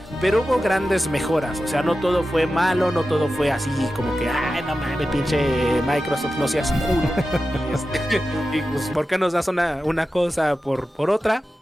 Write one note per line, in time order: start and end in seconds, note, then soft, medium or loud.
0.00 0.12 A#2 soft
0.00 0.11 F3 soft
0.00 1.42 A#4 soft
0.00 0.12 D5 soft
0.00 1.42 A#5 soft
0.09 0.68 D#2 soft
0.09 1.42 D#3 soft
0.09 0.72 D#3 medium
0.09 0.72 D#4 medium
0.09 2.67 D#4 soft
0.09 0.50 D#5 medium
0.09 0.51 D#5 medium
0.09 2.66 G5 soft
0.09 1.37 A#5 soft
0.32 0.96 G3 soft
0.32 0.96 D#4 soft
0.53 0.62 D#3 medium
0.53 0.62 G3 soft
0.53 0.61 A#3 soft
0.53 0.61 D#4 soft
0.53 0.75 C5 medium
0.53 0.76 C5 medium
0.53 1.82 D#5 soft
0.75 1.33 D#2 medium
0.75 0.97 F4 medium
0.75 2.04 G4 soft
0.75 1.40 A#4 soft
0.75 1.41 A#4 medium
0.96 1.40 G3 soft
0.96 1.04 D#4 soft
0.96 1.40 D#4 soft
0.96 1.61 D#4 soft
1.18 1.27 D#3 soft
1.18 1.27 G3 soft
1.18 1.43 A#3 soft
1.18 1.27 A#3 soft
1.18 1.26 D4 medium
1.18 1.27 D#4 soft
1.40 1.98 C2 medium
1.40 2.72 C3 soft
1.40 1.61 G3 soft
1.40 2.04 D#4 medium
1.40 1.62 D#4 soft
1.40 1.85 C5 medium
1.40 1.84 C5 medium
1.40 3.95 C6 soft
1.62 2.25 G3 soft
1.62 2.25 D#4 soft
1.82 1.91 D#3 medium
1.82 1.91 G3 soft
1.82 1.91 C4 soft
1.82 1.91 D#4 soft
1.82 2.06 G#4 soft
1.82 2.06 G#4 medium
1.82 3.33 D#5 soft
2.05 2.63 C2 medium
2.05 2.26 F4 medium
2.05 2.71 G4 soft
2.05 2.69 G4 soft
2.05 2.70 G4 medium
2.26 2.69 G3 soft
2.26 2.90 D#4 soft
2.26 2.69 D#4 soft
2.26 2.48 D#4 soft
2.47 2.56 D#3 soft
2.47 2.55 G3 soft
2.47 2.72 G3 soft
2.47 2.56 C4 medium
2.47 2.70 D4 medium
2.47 2.56 D#4 medium
2.69 3.27 G#1 medium
2.69 4.01 G#2 medium
2.69 3.34 C4 medium
2.69 5.24 D#4 medium
2.69 3.12 D#5 medium
2.69 3.13 D#5 medium
2.69 3.97 G#5 soft
2.91 3.53 G#3 soft
2.91 3.54 C4 soft
2.91 3.76 D#4 soft
3.11 3.20 D#3 medium
3.11 3.20 G#3 medium
3.11 3.20 C4 medium
3.11 3.20 D#4 medium
3.11 3.34 C5 medium
3.11 4.01 C5 soft
3.34 3.91 G#1 medium
3.34 3.42 D#4 medium
3.34 3.99 A#4 medium
3.34 3.97 A#4 medium
3.34 4.40 D#5 soft
3.55 3.97 G#3 soft
3.55 3.98 C4 soft
3.55 3.63 D4 medium
3.55 4.00 G#4 soft
3.77 3.86 D#3 soft
3.77 3.86 G#3 medium
3.77 3.85 C4 medium
3.77 3.85 D#4 medium
3.77 4.19 D#4 soft
3.98 4.55 B1 medium
3.98 5.29 B2 medium
3.98 4.18 F#3 medium
3.98 4.62 B3 medium
3.98 4.18 D#4 soft
3.98 4.40 B4 medium
3.98 4.41 B4 medium
3.98 5.25 F#5 medium
3.98 5.26 D#6 medium
4.19 4.82 F#3 soft
4.19 4.82 D#4 medium
4.19 4.83 D#4 medium
4.41 4.49 D#3 medium
4.41 4.49 F#3 medium
4.41 4.49 B3 medium
4.41 4.49 D#4 medium
4.41 4.63 G#4 medium
4.41 4.50 G#4 medium
4.41 5.70 D#5 soft
4.62 5.20 B1 medium
4.62 5.26 D#4 medium
4.62 5.29 F#4 soft
4.62 5.06 F#4 medium
4.62 5.05 F#4 medium
4.85 5.27 F#3 medium
4.85 5.27 D#4 medium
5.04 5.13 D#3 medium
5.04 5.13 F#3 medium
5.04 5.29 F#3 soft
5.04 5.13 B3 medium
5.04 5.13 D#4 medium
5.04 5.27 B4 medium
5.27 5.86 D#2 medium
5.27 6.61 D#3 medium
5.27 5.90 D#3 medium
5.27 7.74 D#4 medium
5.27 5.94 G4 medium
5.27 5.92 A#4 medium
5.27 5.94 A#4 medium
5.27 7.72 G5 medium
5.27 6.55 D#6 medium
5.49 6.15 G3 medium
5.49 6.15 D#4 medium
5.70 5.79 D#3 medium
5.70 5.78 G3 medium
5.70 5.79 A#3 medium
5.70 5.78 D#4 medium
5.70 7.01 D#5 medium
5.93 6.52 D#2 medium
5.93 6.16 A#3 medium
5.93 6.59 G5 medium
6.16 6.58 G3 medium
6.16 6.24 C4 medium
6.16 6.80 D#4 soft
6.16 6.58 D#4 medium
6.36 6.44 D#3 medium
6.36 6.44 G3 medium
6.36 6.61 A#3 medium
6.36 6.45 A#3 medium
6.36 6.46 A#3 medium
6.36 6.46 D#4 medium
6.58 7.17 C2 medium
6.58 7.91 C3 medium
6.58 6.80 G3 medium
6.58 6.81 C4 medium
6.58 6.80 D#4 medium
6.58 7.22 F5 medium
6.58 7.23 F5 medium
6.58 8.91 C6 medium
6.80 7.45 G3 medium
6.80 7.02 D#4 medium
6.80 7.45 D#4 medium
7.01 7.09 D#3 medium
7.01 7.10 G3 medium
7.01 7.10 C4 medium
7.01 7.24 D4 medium
7.01 7.10 D#4 medium
7.01 8.53 D#5 soft
7.23 7.82 C2 medium
7.23 8.94 C4 medium
7.23 7.91 G4 soft
7.23 7.66 D#5 medium
7.23 7.67 D#5 medium
7.46 7.89 G3 medium
7.46 8.09 D#4 soft
7.46 7.89 D#4 soft
7.66 7.75 D#3 medium
7.66 7.74 G3 soft
7.66 7.91 G3 soft
7.66 7.75 C4 medium
7.66 7.75 D#4 medium
7.88 8.47 G#1 medium
7.88 8.94 G#2 medium
7.88 8.94 D#4 medium
7.88 8.29 D#5 medium
7.88 8.30 D#5 medium
7.88 8.94 G#5 medium
8.10 8.76 C4 medium
8.10 8.94 D#4 soft
8.10 8.76 D#4 soft
8.32 8.41 D#3 medium
8.32 8.40 G#3 medium
8.32 8.41 C4 medium
8.32 8.41 D#4 medium
8.32 8.54 A#4 medium
8.32 8.55 A#4 medium
8.32 8.94 C5 soft
8.53 8.94 G#1 medium
8.53 8.94 G#4 medium
8.53 8.94 D#5 soft
8.76 8.94 C4 soft
8.76 8.94 D#4 soft
8.76 8.94 G#4 soft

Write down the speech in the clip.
Pero hubo grandes mejoras, o sea, no todo fue malo, no todo fue así como que, ay, no mames, pinche Microsoft, no seas culo. y, este, y pues, ¿por qué nos das una, una cosa por, por otra?